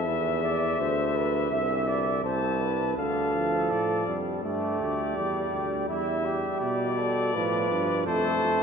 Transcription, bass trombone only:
0.06 0.78 E2 loud
0.79 1.50 D2 loud
1.51 2.23 C2 medium
2.24 2.96 C2 loud
2.98 3.73 D2 medium
3.71 4.07 A2 medium
4.07 4.43 F2 medium
4.44 4.80 G2 medium
4.80 5.16 D2 medium
5.17 5.52 E2 medium
5.53 5.89 D2 medium
5.89 6.45 E2 medium
6.62 7.36 B2 medium
7.35 7.70 A2 medium
7.71 8.07 G2 medium
8.07 8.43 F2 medium
8.44 8.62 F2 medium

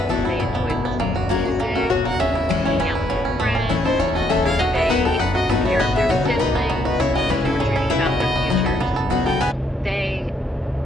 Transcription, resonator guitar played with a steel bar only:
1.75 1.90 C#4 medium
1.90 2.05 F#4 medium
2.05 2.20 A#4 medium
2.20 2.65 G#4 medium
2.66 2.79 E4 medium
2.80 3.40 E4 medium
3.85 4.00 D#4 medium
4.00 4.15 E4 medium
4.16 4.30 F#4 medium
4.30 4.45 A4 medium
4.46 4.60 G#4 loud
4.60 4.75 F#4 medium
4.75 4.90 G#4 medium
4.90 5.05 B4 medium
5.06 5.19 A4 medium
5.19 5.35 B4 medium
5.35 5.50 F#4 medium
5.50 5.65 D#4 medium
5.65 5.80 E4 medium
5.80 5.95 F#4 medium
5.96 6.10 G#4 medium
6.10 6.25 F#4 medium
6.25 6.40 C#4 medium
6.40 6.55 D#4 medium
6.55 6.69 F#3 medium
6.70 6.85 B3 soft
6.86 7.00 D#4 medium
7.00 7.15 E4 medium
7.15 7.30 F#4 medium
7.30 7.46 E4 medium
7.46 7.59 C#4 medium
7.60 7.74 C#4 medium
7.76 7.91 C#4 medium
7.91 8.06 E4 medium
8.06 8.77 F#4 medium
9.26 9.41 A4 medium
9.41 9.53 B4 medium

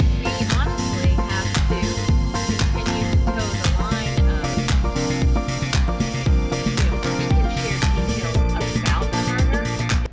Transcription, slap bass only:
0.00 0.17 G1 medium
0.26 0.35 G2 medium
0.40 0.48 G2 medium
0.52 0.69 G1 medium
0.78 0.87 G2 medium
0.92 1.06 G2 loud
1.04 1.13 G1 medium
1.30 1.39 G2 medium
1.44 1.52 G2 medium
1.56 1.66 G1 medium
1.82 1.91 G2 medium
1.97 2.04 G2 medium
2.09 2.26 G1 medium
2.35 2.44 G2 medium
2.49 2.56 G2 medium
2.61 2.78 G1 medium
2.87 2.96 G2 medium
3.01 3.15 G2 loud
3.13 3.22 G1 medium
3.39 3.48 G2 medium
3.53 3.61 G2 medium
3.65 3.74 G1 medium
3.91 4.00 C3 medium
4.06 4.13 C3 medium
4.18 4.35 C2 medium
4.43 4.53 C3 medium
4.58 4.65 C3 medium
4.70 4.87 C2 medium
4.96 5.05 C3 medium
5.10 5.23 C3 loud
5.22 5.31 C2 medium
5.48 5.57 C3 medium
5.62 5.69 C3 medium
5.74 5.83 C2 medium
6.00 6.09 C3 medium
6.14 6.22 C3 medium
6.26 6.44 C2 medium
6.52 6.61 C3 medium
6.66 6.74 C3 medium
6.78 6.96 C2 medium
7.04 7.13 C3 medium
7.19 7.26 C3 medium
7.31 7.40 C2 medium
7.56 7.65 C3 medium
7.71 7.78 C3 medium
7.83 8.10 C2 medium
8.09 8.18 A#2 medium
8.23 8.30 A#2 medium
8.35 8.52 A#1 medium
8.61 8.70 A#2 medium
8.75 8.83 A#2 medium
8.87 9.04 A#1 medium
9.13 9.22 A#2 medium
9.27 9.41 A#2 loud
9.39 9.48 A#1 medium
9.65 9.74 A#2 medium
9.80 9.87 A#2 medium
9.91 10.00 A#1 medium

